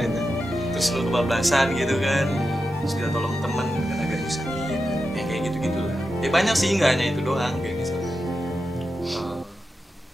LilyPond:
<<
  \new Staff \with { instrumentName = "Violin" } { \time 4/4 \key bes \major \tempo 4 = 128 d''8. f''16 ees''8. d''16 bes'8. c''16 f''8. ees''16 | \key f \mixolydian d''8. f''16 g''8. a''16 bes''4. a''8 | g''4. f''8 ees''8. d''16 c''8 r8 | ees'8. g'16 a'8. bes'16 c''8 bes'8 a'8. g'16 |
bes'4 a'2 r4 | }
  \new Staff \with { instrumentName = "Cello" } { \clef bass \time 4/4 \key bes \major f1 | \key f \mixolydian g4 bes2 a4 | g8 f8 ees4 g4 f8 ees8 | g4 f4 g4 g4 |
f2.~ f8 r8 | }
  \new Staff \with { instrumentName = "Grand piano" } { \clef bass \time 4/4 \key bes \major bes,,8 f,8 f'8 bes8 bes,,8 f,8 f'8 bes8 | \key f \mixolydian g,8 d8 g'8 bes8 g,8 d8 g'8 bes8 | ees,8 ees8 g'8 c'8 ees,8 ees8 g'8 c'8 | f,8 c8 f'8 c'8 g,8 d8 d'8 bes8 |
f,8 c8 f'8 c'8 f,8 c8 f'8 c'8 | }
>>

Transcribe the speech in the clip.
itu. terus lu kebablasan gitu kan Hmm. Terus kita tolong temen kan agak nyusahin gitu yang kayak gitu gitulah ya banyak sih nggak hanya itu doang kayak misalkan eh,